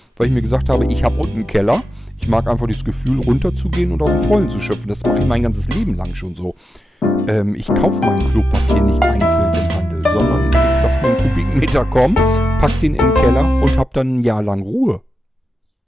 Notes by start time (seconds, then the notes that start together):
0.22 C2, open hi-hat
0.72 B3 D4 E4 G4, closed hi-hat
1.07 open hi-hat
1.23 G1, open hi-hat
1.73 cross-stick, closed hi-hat
2.22 F1, open hi-hat
2.73 closed hi-hat
3.07 open hi-hat
3.21 C2, open hi-hat
3.73 cross-stick, closed hi-hat
4.04 G#3 C4 D4 F4, open hi-hat
4.22 A#1, open hi-hat
4.72 closed hi-hat
5.04 G#3 C4 D4 F4, open hi-hat
5.20 F1, open hi-hat
5.71 cross-stick, closed hi-hat
6.05 open hi-hat
7.02 G2 A3 C4 D4 F4
7.68 G2 A3 C4 D4 F4
8.02 G4 G5
8.20 C2, open hi-hat
8.53 snare
8.68 G3 A#3 D4 E4, closed hi-hat
9.02 F4 F5, open hi-hat
9.19 E2 E4 E5, open hi-hat
9.53 snare
9.70 cross-stick, closed hi-hat
10.04 D4 D5, open hi-hat
10.18 C2 G3 A#3 D4 E4, open hi-hat
10.52 E4 E5, kick, ride
11.02 C4 C5, muted upright bass stroke
11.18 G1, open hi-hat
11.68 cross-stick, closed hi-hat
12.02 open hi-hat
12.16 F1 A3 A4, open hi-hat
12.68 snare, closed hi-hat
12.99 A3 A4, muted upright bass stroke, kick
13.16 C2 C4 C5, open hi-hat
13.67 cross-stick, closed hi-hat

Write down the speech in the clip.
weil ich mir gesagt habe, ich habe unten einen Keller. Ich mag einfach das Gefühl, runterzugehen und aus dem Vollen zu schöpfen. Das mache ich mein ganzes Leben lang schon so. Ähm, ich kaufe mein Klopapier nicht einzeln im Handel, sondern ich lasse mir einen Kubikmeter kommen, pack den in den Keller und habe dann ein Jahr lang Ruhe.